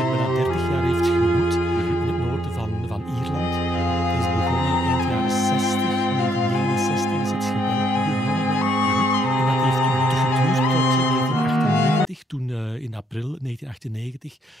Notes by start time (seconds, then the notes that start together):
Already playing: C3 E4 C5 A#5
0.28 G4
0.49 F2 F4 G#4 G#5
3.01 F2 C4 G#4
3.36 D#5
3.74 F5
4.46 A#5
4.99 G#5
5.14 G#2 F4 G5
6.19 F5
6.54 G#5
7.24 C4 G#4
7.60 G5
7.95 G#5
8.62 C#6
9.14 C6
9.28 C3 A#5
10.32 G#5
10.66 C6
11.33 D#3 A#3 F#4
11.66 G#3 F5
11.99 F#3 D#4 F#5